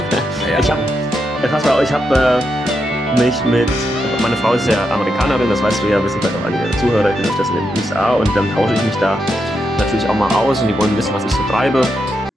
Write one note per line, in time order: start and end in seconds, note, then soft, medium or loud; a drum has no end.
0.00 0.10 G3 medium
0.00 0.11 G3 soft
0.00 0.36 B3 medium
0.00 0.12 D4 soft
0.00 0.13 G4 medium
0.00 0.60 G4 medium
0.00 0.12 B4 soft
0.00 0.36 B4 medium
0.00 0.60 B4 medium
0.00 0.34 D5 medium
0.00 0.61 D5 medium
0.11 0.32 G1 medium
0.11 0.38 G3 medium
0.11 0.38 D4 medium
0.11 0.38 G4 medium
0.11 snare medium
0.11 ride medium
0.16 0.37 B4 medium
0.36 0.57 C#2 medium
0.36 0.63 B3 medium
0.36 0.64 G4 medium
0.36 0.63 B4 soft
0.40 0.63 G3 soft
0.40 0.64 D4 soft
0.40 0.64 B4 medium
0.62 0.83 D2 medium
0.62 2.18 D3 medium
0.62 1.13 A3 medium
0.62 1.15 D4 medium
0.62 3.64 F#4 medium
0.62 1.15 F#4 medium
0.62 3.64 A4 medium
0.62 1.16 A4 medium
0.62 1.01 D5 medium
0.62 3.65 D5 medium
0.62 kick loud
0.62 ride medium
0.86 1.08 D2 medium
0.86 1.63 D3 medium
0.86 ride medium
1.12 1.34 D2 medium
1.12 1.39 A3 medium
1.12 1.40 D4 medium
1.12 1.38 C5 medium
1.12 snare medium
1.12 ride medium
1.16 1.40 F#4 medium
1.16 1.39 A4 medium
1.36 1.59 D2 medium
1.36 2.66 D4 medium
1.36 1.63 D5 loud
1.40 1.65 D4 soft
1.40 1.66 F#4 soft
1.40 1.65 A4 soft
1.63 1.84 D2 loud
1.63 2.13 D3 medium
1.63 2.16 A3 medium
1.63 2.19 D4 medium
1.63 2.17 F#4 medium
1.63 1.69 A4 medium
1.63 1.70 C5 medium
1.63 1.88 E5 medium
1.63 snare medium
1.63 ride medium
1.68 2.17 A4 medium
1.89 2.10 D2 medium
1.89 2.62 F#4 medium
1.89 2.74 F#5 loud
2.15 2.36 D2 medium
2.15 2.68 D3 medium
2.15 2.66 A3 medium
2.15 kick loud
2.15 ride medium
2.19 2.68 D4 medium
2.19 2.68 F#4 medium
2.19 2.68 A4 medium
2.38 2.61 D2 medium
2.38 3.14 D3 medium
2.38 ride medium
2.63 2.86 D2 medium
2.63 3.38 F#4 medium
2.63 ride medium
2.67 2.92 A3 medium
2.67 2.93 D4 medium
2.67 2.93 F#4 medium
2.67 2.91 A4 medium
2.67 2.80 D5 medium
2.67 snare medium
2.74 3.13 E5 loud
2.82 3.05 A4 medium
2.90 3.12 D2 medium
2.90 3.66 D4 medium
2.90 3.17 A4 medium
2.95 3.19 D4 soft
2.95 3.19 F#4 soft
3.06 3.43 E4 medium
3.15 3.37 D2 loud
3.15 3.66 D3 medium
3.15 snare medium
3.15 ride medium
3.20 3.44 A3 medium
3.20 3.45 D4 medium
3.20 3.45 F#4 medium
3.20 3.45 A4 medium
3.40 3.62 B1 medium
3.40 3.67 F#4 medium
3.46 3.69 D4 medium
3.46 3.70 D4 soft
3.46 3.70 F#4 soft
3.46 3.70 A4 medium
3.66 3.91 C2 medium
3.66 4.23 C3 medium
3.66 4.16 G3 medium
3.66 3.93 C4 medium
3.66 6.69 G4 medium
3.66 6.69 C5 medium
3.66 kick loud
3.66 crash loud
3.70 4.20 C3 medium
3.70 4.20 G3 medium
3.70 4.20 C4 medium
3.70 4.23 D4 medium
3.70 4.23 G4 medium
3.70 6.70 D5 medium
3.91 4.16 C2 medium
3.91 4.18 C4 medium
3.91 4.20 D4 medium
3.91 4.20 G4 medium
3.95 4.73 F5 medium
4.17 4.41 C2 medium
4.17 4.45 G3 soft
4.17 snare medium
4.17 ride medium
4.22 4.46 C4 medium
4.22 4.45 D4 medium
4.22 4.43 G4 medium
4.43 4.67 C2 medium
4.43 4.70 C4 soft
4.43 4.70 D4 soft
4.68 4.93 C2 medium
4.68 5.16 C3 medium
4.68 4.95 G3 medium
4.68 4.96 C4 medium
4.68 4.95 D4 medium
4.68 5.00 D5 medium
4.68 snare medium
4.68 ride medium
4.72 4.93 G4 medium
4.94 5.19 G2 medium
4.94 5.20 C4 soft
4.94 5.21 D4 soft
4.94 5.20 G4 soft
4.98 5.22 C5 medium
5.20 5.44 C2 medium
5.20 5.71 C3 medium
5.20 5.69 G3 medium
5.20 5.70 C4 medium
5.20 5.71 D4 medium
5.20 5.73 G4 medium
5.20 kick loud
5.20 ride medium
5.25 5.33 F4 medium
5.25 5.32 A4 medium
5.25 6.22 C5 loud
5.44 5.69 C2 medium
5.44 5.70 C4 medium
5.44 5.71 D4 medium
5.44 5.72 G4 medium
5.70 5.94 C2 medium
5.70 5.96 G3 medium
5.70 5.96 C4 medium
5.70 5.96 D4 medium
5.70 5.94 G4 medium
5.70 snare medium
5.70 ride medium
5.95 6.19 C2 medium
5.95 6.21 C4 soft
5.95 6.23 D4 soft
5.95 6.22 G4 soft
6.20 6.45 A1 medium
6.20 6.71 C3 loud
6.20 6.72 G3 medium
6.20 6.72 C4 medium
6.20 6.73 D4 medium
6.20 6.73 G4 medium
6.20 snare medium
6.20 ride medium
6.44 6.70 A1 medium
6.44 6.74 D4 medium
6.44 6.74 G4 medium
6.49 6.72 C4 medium
6.49 6.62 G5 medium
6.64 6.74 A5 medium
6.72 6.96 G1 medium
6.72 7.23 G2 medium
6.72 7.24 D3 medium
6.72 6.99 G3 medium
6.72 7.22 A3 medium
6.72 7.23 B3 medium
6.72 7.25 D4 medium
6.72 8.98 G4 medium
6.72 7.26 G4 medium
6.72 8.99 A4 medium
6.72 9.00 B4 medium
6.72 kick loud
6.72 ride medium
6.77 6.90 G5 medium
6.89 7.04 A5 medium
6.97 7.21 G1 medium
6.97 7.22 G3 medium
6.97 7.23 B3 medium
6.97 7.25 D4 medium
6.97 7.26 G4 medium
7.03 7.13 G5 medium
7.15 7.25 A5 medium
7.22 7.46 G1 medium
7.22 7.75 G3 medium
7.22 7.49 A3 medium
7.22 7.50 B3 medium
7.22 7.49 D4 medium
7.22 snare medium
7.22 ride medium
7.27 7.48 G4 medium
7.27 7.76 B5 loud
7.48 7.72 G1 medium
7.48 7.72 A3 soft
7.48 7.73 B3 soft
7.48 7.75 D4 soft
7.48 7.75 G4 soft
7.74 7.98 G1 medium
7.74 8.23 G2 medium
7.74 8.24 D3 loud
7.74 8.02 G3 medium
7.74 8.00 A3 medium
7.74 8.00 B3 medium
7.74 7.98 D4 medium
7.74 7.98 G4 medium
7.74 snare medium
7.74 ride medium
7.99 8.23 D2 medium
7.99 8.25 G3 medium
7.99 8.26 A3 soft
7.99 8.26 B3 soft
7.99 8.26 D4 soft
7.99 8.26 G4 medium
8.25 8.49 G1 medium
8.25 8.77 G2 medium
8.25 8.78 D3 medium
8.25 8.54 G3 medium
8.25 8.75 A3 medium
8.25 8.76 B3 medium
8.25 8.77 D4 medium
8.25 8.78 G4 medium
8.25 8.44 B5 medium
8.25 kick loud
8.25 ride medium
8.42 8.53 A5 medium
8.51 8.74 G1 medium
8.51 8.76 G3 medium
8.51 8.77 B3 medium
8.51 8.79 D4 medium
8.51 8.79 G4 medium
8.55 8.70 G5 medium
8.68 8.82 E5 medium
8.76 9.00 G1 medium
8.76 9.28 G3 medium
8.76 9.26 A3 medium
8.76 9.27 B3 medium
8.76 9.29 D4 medium
8.76 9.30 G4 medium
8.76 snare medium
8.76 ride medium
8.81 8.91 D5 medium
8.95 9.08 B4 medium
9.01 9.26 G1 medium
9.01 9.75 G4 soft
9.01 9.79 A4 soft
9.01 9.79 B4 medium
9.06 9.17 A4 medium
9.19 9.29 G4 medium
9.27 9.51 E1 medium
9.27 9.77 G2 medium
9.27 9.76 D3 loud
9.27 9.56 G3 medium
9.27 9.53 A3 medium
9.27 9.39 A3 medium
9.27 9.53 B3 medium
9.27 9.38 C4 medium
9.27 9.53 D4 medium
9.27 9.54 E4 medium
9.27 9.52 G4 medium
9.27 snare medium
9.27 ride medium
9.53 9.77 E1 medium
9.53 9.78 G3 medium
9.53 9.78 A3 soft
9.53 9.79 B3 soft
9.53 9.79 D4 soft
9.53 9.79 G4 soft
9.53 10.54 G4 loud
9.76 10.02 C2 medium
9.76 10.30 C3 medium
9.76 10.27 G3 medium
9.76 10.28 C4 medium
9.76 12.29 G4 medium
9.76 12.29 C5 medium
9.76 12.29 D5 medium
9.76 kick loud
9.76 ride medium
9.76 tambourine loud
9.80 10.29 D4 medium
9.80 10.31 G4 medium
10.03 10.27 C2 medium
10.03 10.30 C4 medium
10.03 10.31 D4 medium
10.03 10.32 G4 medium
10.27 10.53 C2 medium
10.27 10.80 G3 medium
10.27 10.80 C4 medium
10.27 10.82 D4 medium
10.27 10.55 G5 medium
10.27 snare medium
10.27 ride medium
10.31 10.82 G4 medium
10.54 10.79 C2 medium
10.54 10.68 E5 medium
10.54 tambourine medium
10.68 10.83 D5 medium
10.80 11.04 C2 medium
10.80 11.30 C3 medium
10.80 11.33 G3 medium
10.80 11.32 C4 medium
10.80 11.34 D4 medium
10.80 11.34 G4 medium
10.80 11.05 C5 medium
10.80 snare medium
10.80 ride medium
11.06 11.29 G2 medium
11.06 11.35 G4 medium
11.06 11.31 C5 medium
11.10 11.32 C4 medium
11.10 11.33 D4 medium
11.31 11.55 C2 loud
11.31 11.83 C3 medium
11.31 11.82 G3 medium
11.31 11.82 C4 medium
11.31 11.84 D4 medium
11.31 11.84 G4 medium
11.31 11.49 B5 loud
11.31 kick loud
11.31 ride medium
11.31 tambourine medium
11.47 11.62 A5 medium
11.57 11.81 C2 medium
11.57 11.82 C4 medium
11.57 11.84 D4 medium
11.57 11.85 G4 medium
11.57 11.71 G5 medium
11.74 11.89 E5 medium
11.83 12.06 C2 medium
11.83 12.29 G3 medium
11.83 12.29 C4 medium
11.83 12.29 D4 medium
11.83 12.29 G4 medium
11.83 snare medium
11.83 ride medium
11.87 12.00 D5 loud
11.98 12.09 B4 medium
12.07 12.29 C2 medium
12.07 tambourine loud
12.12 12.22 A4 medium
12.25 12.29 G4 medium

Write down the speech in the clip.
ja, ich habe, pass mal, ich habe äh, mich mit, meine Frau ist ja Amerikanerin, das weißt du ja, wissen vielleicht auch einige Zuhörer, ich bin öfters in den USA und dann tausche ich mich da natürlich auch mal aus und die wollen wissen, was ich so treibe.